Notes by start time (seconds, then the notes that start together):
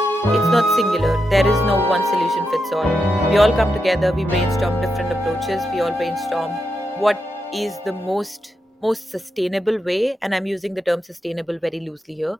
Already playing: G#3 D#4 E4 G#4 B4 G#5 C#6
0.23 G#2 G#3 D#4 E4 B4 D#6
0.43 E3
0.99 G#1 B5
1.35 A#1 G#3 C4 C#4 G4 G#4 G5 C#6
1.46 A#4
1.74 A#5
2.47 C6
2.64 B5
2.82 D#2 G3 C#4 D#4 F#4 B4 F#5
3.03 F#2
3.19 D#2 G3 C#4 D#4 B4
3.39 C#2
3.58 C#2
3.95 D#2
4.13 D#2
4.25 F3
4.30 G1 A#3 D4 C5 F5 G5
4.35 C4
4.40 A4